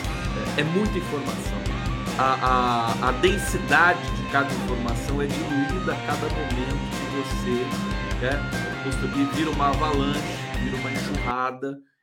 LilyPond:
<<
  \new Staff \with { instrumentName = "Lead electric guitar" } { \time 4/4 \key c \minor \tempo 4 = 149 <c'' f''>8 <c'' ees''>8 <ees' c''>8 c''4 r4. | <c'' f''>8 <c'' ees''>8 <ees' c''>8 c''4 r8 bes'8 ees''8 | g''8 c''2. r8 | r4. g''8 ees''8 bes'4 c''8 |
bes'4 c''2. | r8 f''8 g''8 f''4 ees''8 c''8 bes'8 | c''4 r4 bes''8 c'''8 r8 c'''8 | }
  \new Staff \with { instrumentName = "Distorted electric guitar" } { \clef bass \time 4/4 \key c \minor <c g c'>8 <c g>8 <bes, f bes>8 <c' g' c''>8 <c g>8 <bes f' bes'>8 <c g>8 <g d' g'>8 | <c g c'>8 <c g>8 <bes, f bes>8 <c' g' c''>8 <c g>8 <bes f' bes'>8 <c g>8 <g d' g'>8 | <c g c'>8 <c g>8 <bes, f bes>8 <c' g' c''>8 <c g>8 <bes f' bes'>8 <c g>8 <g d' g'>8 | <c g c'>8 <c g>8 <bes, f bes>8 <c' g' c''>8 <c g>8 <bes f' bes'>8 <bes, f bes>8 <f c' f'>8 |
<c g c'>8 <c g>8 <bes, f bes>8 <c' g' c''>8 <c g>8 <bes f' bes'>8 <c g>8 <g d' g'>8 | <c g c'>8 <c g>8 <bes, f bes>8 <c' g' c''>8 <c g>8 <bes f' bes'>8 <c g>8 <g d' g'>8 | <c g c'>8 <c g>8 <bes, f bes>8 <c' g' c''>8 <c g>8 <bes f' bes'>8 <c g>8 <g d' g'>8 | }
  \new Staff \with { instrumentName = "Picked electric bass" } { \clef bass \time 4/4 \key c \minor c,8 c,8 bes,,8 c8 c,8 bes,8 c,8 g,8 | c,8 c,8 bes,,8 c8 c,8 bes,8 c,8 g,8 | c,8 c,8 bes,,8 c8 c,8 bes,8 c,8 g,8 | c,8 c,8 bes,,8 c8 c,8 bes,8 bes,,8 f,8 |
c,8 c,8 bes,,8 c8 c,8 bes,8 c,8 g,8 | c,8 c,8 bes,,8 c8 c,8 bes,8 c,8 g,8 | c,8 c,8 bes,,8 c8 c,8 bes,8 c,8 g,8 | }
  \new DrumStaff \with { instrumentName = "Drums" } \drummode { \time 4/4 <cymc bd>8 <cymc bd>8 <cymc sn>8 cymc8 <cymc bd>8 <cymc sn>8 <cymc sn>8 <cymc bd>8 | <cymc bd>8 <cymc bd>8 <cymc sn>8 cymc8 <cymc bd>8 <cymc sn>8 <cymc sn>8 <cymc bd>8 | <cymc bd>8 <cymc bd>8 <cymc sn>8 cymc8 <cymc bd>8 <cymc sn>8 <cymc sn>8 <cymc bd>8 | <cymc bd>8 <cymc bd>8 <cymc sn>8 cymc8 <cymc bd>8 cymc8 <cymc sn>8 <cymc bd>8 |
<cymc bd>8 <cymc bd>8 <cymc sn>8 cymc8 <cymc bd>8 <cymc sn>8 <cymc sn>8 <cymc bd>8 | <cymc bd>8 <cymc bd>8 <cymc sn>8 cymc8 <cymc bd>8 <cymc sn>8 <cymc sn>8 <cymc bd>8 | <cymc bd>8 <cymc bd>8 <cymc sn>8 cymc8 <cymc bd>8 <cymc sn>8 <cymc sn>8 <cymc bd>8 | }
>>